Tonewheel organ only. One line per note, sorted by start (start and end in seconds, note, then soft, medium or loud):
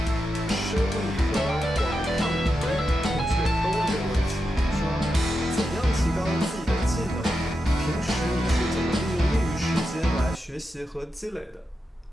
0.00 0.25 A3 medium
0.00 0.25 E4 medium
0.00 0.25 A4 loud
0.33 0.46 A3 loud
0.33 0.46 E4 medium
0.33 0.46 A4 loud
0.48 0.71 B3 medium
0.48 0.72 E4 medium
0.48 0.72 G#4 medium
0.75 1.09 G3 medium
0.75 1.09 D4 medium
0.75 1.09 G4 loud
1.17 1.31 B3 medium
1.17 1.31 E4 medium
1.17 1.31 G#4 loud
1.33 1.57 A3 loud
1.33 1.56 D4 medium
1.33 1.57 A4 loud
1.62 1.74 A3 medium
1.62 1.74 D4 medium
1.62 1.75 A4 medium
1.77 1.99 B3 medium
1.77 2.00 E4 medium
1.77 2.00 G#4 loud
2.06 2.17 B3 medium
2.06 2.18 E4 medium
2.06 2.18 G#4 loud
2.21 2.43 B3 medium
2.21 2.43 E4 medium
2.21 2.43 G#4 medium
2.47 2.80 A3 medium
2.47 2.80 D4 medium
2.47 2.81 A4 medium
2.89 3.22 B3 medium
2.89 3.22 E4 medium
2.89 3.22 G#4 medium
3.29 3.63 A3 medium
3.29 3.64 E4 medium
3.29 3.64 A4 medium
3.74 3.86 A3 medium
3.74 3.86 E4 medium
3.74 3.86 B4 medium
3.88 4.11 B3 medium
3.88 4.11 E4 medium
3.88 4.11 G#4 medium
4.16 4.49 G3 medium
4.16 4.49 D4 medium
4.16 4.49 G4 medium
4.16 4.30 F#5 medium
4.30 4.70 G#5 medium
4.56 4.69 B3 medium
4.56 4.69 E4 medium
4.56 4.69 G#4 medium
4.69 4.93 A3 loud
4.69 4.94 D4 medium
4.69 4.94 A4 loud
4.69 5.10 A5 medium
4.97 5.11 A3 medium
4.97 5.11 D4 medium
4.97 5.12 A4 loud
5.12 5.36 B3 loud
5.12 5.36 E4 loud
5.12 5.37 G#4 loud
5.41 5.54 B3 medium
5.41 5.54 E4 medium
5.41 5.54 G#4 medium
5.56 5.79 B3 medium
5.56 5.79 E4 medium
5.56 5.80 G#4 loud
5.84 5.97 B3 medium
5.84 5.97 E4 medium
5.84 5.97 G#4 medium
6.00 6.22 B3 loud
6.00 6.23 E4 loud
6.00 6.23 G#4 loud
6.26 6.38 B3 medium
6.26 6.39 E4 medium
6.26 6.39 G#4 loud
6.39 6.63 B3 medium
6.39 6.63 E4 medium
6.39 6.64 G#4 loud
6.67 6.78 B3 loud
6.67 6.80 E4 medium
6.67 6.79 G#4 loud
6.80 7.04 B3 loud
6.80 7.05 E4 medium
6.80 7.04 G#4 loud
7.07 7.21 B3 medium
7.07 7.21 E4 medium
7.07 7.21 G#4 medium
7.23 7.47 B3 medium
7.23 7.48 E4 medium
7.23 7.47 G#4 loud
7.51 7.64 B3 medium
7.51 7.64 E4 medium
7.51 7.64 G#4 medium
7.66 7.89 B3 loud
7.66 7.90 E4 loud
7.66 7.90 F#4 loud
7.93 8.06 B3 medium
7.93 8.06 E4 medium
7.93 8.06 G#4 loud
8.09 8.32 B3 medium
8.09 8.32 F#4 medium
8.09 8.32 B4 loud
8.34 8.47 B3 loud
8.34 8.48 F#4 medium
8.34 8.48 B4 loud
8.48 8.72 B3 loud
8.48 8.73 E4 loud
8.48 8.72 G#4 loud
8.77 8.90 B3 medium
8.77 8.90 E4 medium
8.77 8.90 G#4 medium
8.91 9.15 B3 loud
8.91 9.15 E4 medium
8.91 9.15 G#4 loud
9.19 9.32 B3 medium
9.19 9.32 E4 medium
9.19 9.32 G#4 medium
9.34 9.57 B3 loud
9.34 9.57 E4 loud
9.34 9.57 G#4 loud
9.63 9.74 B3 medium
9.63 9.75 E4 medium
9.63 9.75 G#4 loud
9.75 9.99 B3 medium
9.75 9.99 E4 medium
9.75 9.99 G#4 loud
10.03 10.15 B3 loud
10.03 10.16 E4 medium
10.03 10.16 G#4 loud
10.17 10.35 B3 loud
10.17 10.35 E4 loud
10.17 10.35 G#4 loud